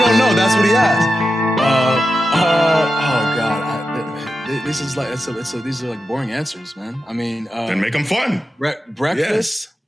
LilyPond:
<<
  \new Staff \with { instrumentName = "Lead electric guitar" } { \time 3/4 \key f \lydian \tempo 4 = 78 a''4. r8 e''4 | f''4. r4 g''16 a''16 | f''4. a''8 f''4 | c''2 r4 | }
  \new Staff \with { instrumentName = "Clean electric guitar" } { \time 3/4 \key f \lydian a,8 a8 e8 a8 c'8 e'8 | d8 a8 d8 a8 d'8 f'8 | f,8 a8 f8 a8 c'8 f'8 | f,8 a8 f8 a8 c'8 f'8 | }
>>